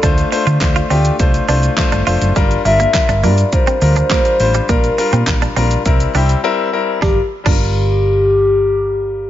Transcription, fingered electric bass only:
\new Staff \with { instrumentName = "Fingered electric bass" } { \clef bass \time 4/4 \key g \dorian \tempo 4 = 103 d,8 r16 d16 d,8 d,8 c,8 c,8 r16 g,,16 f,,16 fis,,16 | g,,8 g,,8 r16 g,,16 g,8 r8 d,8 r8 a,,8 | bes,,8 r16 bes,16 bes,,8 bes,,8 c,8 c,8 r4 | g,,16 r8 g,,2.~ g,,16 | }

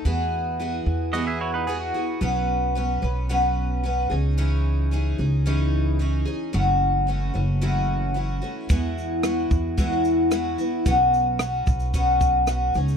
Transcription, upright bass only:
\new Staff \with { instrumentName = "Upright bass" } { \clef bass \time 4/4 \key e \major \tempo 4 = 111 e,4. e,2 r8 | b,,4. b,,2 cis,8~ | cis,4. cis,2 r8 | fis,,4. fis,,2 r8 |
e,4. e,2 r8 | b,,4. b,,2 cis,8 | }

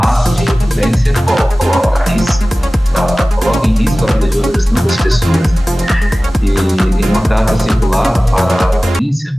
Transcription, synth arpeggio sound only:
\new Staff \with { instrumentName = "Synth arpeggio sound" } { \clef bass \time 4/4 \key f \minor \tempo 4 = 133 r8 f16 f16 f16 aes16 r16 des'16 r8 f16 f16 f16 aes16 r16 des'16 | r8 f16 f16 f16 aes16 r16 des'16 r8 f16 f16 f16 aes16 r16 des'16 | r8 f16 f16 f16 aes16 r16 des'16 r8 f16 f16 f16 aes16 r16 des'16 | r8 f16 f16 f16 aes16 r16 des'16 r8 f16 r16 f16 f16 f16 f'16 |
r8 f16 f16 f16 aes16 r16 des'16 r8 f16 f16 f16 aes16 r16 des'16 | }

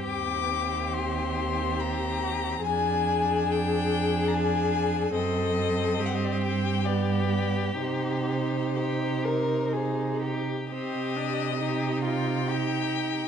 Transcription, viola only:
\new Staff \with { instrumentName = "Viola" } { \time 3/4 \key c \minor \tempo 4 = 69 c'2. | d'2. | c'2 b4 | ees'2. |
c'8 d'8 ees'4 ees'4 | }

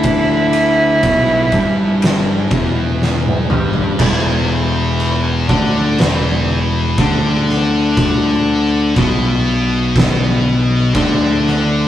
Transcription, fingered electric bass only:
\new Staff \with { instrumentName = "Fingered electric bass" } { \clef bass \time 4/4 \key e \minor \tempo 4 = 61 d,4 b,,8 g,,4 e,,4 g,,8 | e,,4. d,8 e,,4 d,4~ | d,4 b,,2 d,4 | }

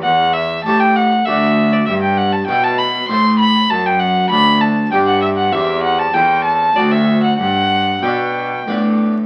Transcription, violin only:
\new Staff \with { instrumentName = "Violin" } { \time 3/4 \key g \major \tempo 4 = 98 fis''8 e''8 a''16 g''16 fis''8 e''8. d''16 | e''16 g''16 fis''16 a''16 g''16 a''16 b''8 c'''8 b''8 | a''16 g''16 fis''8 b''8 a''8 g''16 fis''16 e''16 fis''16 | e''8 fis''16 a''16 g''8 a''8 d''16 e''8 fis''16 |
fis''4 g''4. r8 | }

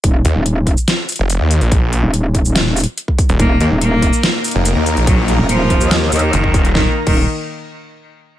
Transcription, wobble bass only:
\new Staff \with { instrumentName = "Wobble bass" } { \clef bass \time 4/4 \key ees \minor \tempo 4 = 143 ees,,8 r16 ees,,4 r2 r16 | r8. ees,,4 ees,,4 r4 r16 | ees,,8 r16 ees,,4 r2 r16 | r8. ees,,4 ees,8. ees,8 r4 |
ees,,16 r8 ees,,8 r2 r8. | }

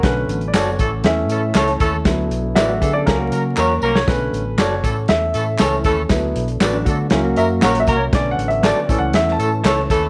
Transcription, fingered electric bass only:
\new Staff \with { instrumentName = "Fingered electric bass" } { \clef bass \time 4/4 \key a \major \tempo 4 = 119 b,,8 a,,8 fis,,8 a,,8 e,8 a,8 cis,8 dis,8 | d,8 b,,8 a,,8 d8 cis,8 cis8 e,8 c,8 | b,,8 a,,8 fis,,8 a,8 e,8 a,8 cis,8 dis,8 | d,8 b,,8 a,,8 d8 cis,8 fis,8 ais,,8 c,8 |
b,,8 a,,8. r16 a,,16 cis,16 e,8 a,8 cis,8 dis,8 | }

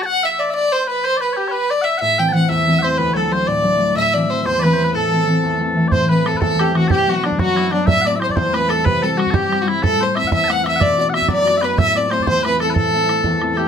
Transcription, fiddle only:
\new Staff \with { instrumentName = "Fiddle" } { \time 6/8 \key a \dorian \tempo 4. = 123 fis''8 e''8 d''8 d''8 c''8 b'8 | c''8 b'8 g'8 b'8 d''8 e''8 | e''8 g''8 fis''8 e''4 c''8 | b'8 a'8 c''8 d''4. |
e''8 d''8 c''8 c''8 b'4 | a'2 r4 | c''8 b'8 a'8 a'8 g'8 fis'8 | g'8 fis'8 d'8 fis'4 d'8 |
e''8 d''8 c''16. d''32 c''8 b'8 a'8 | b'8 a'8 fis'8 g'8.~ g'32 fis'32 e'8 | a'8 c''8 e''8 e''8 fis''8 e''8 | d''8 d''8 e''8 d''4 b'8 |
e''8 d''8 c''8 c''8 b'8 a'8 | a'2 r16. a'32 g'8 | }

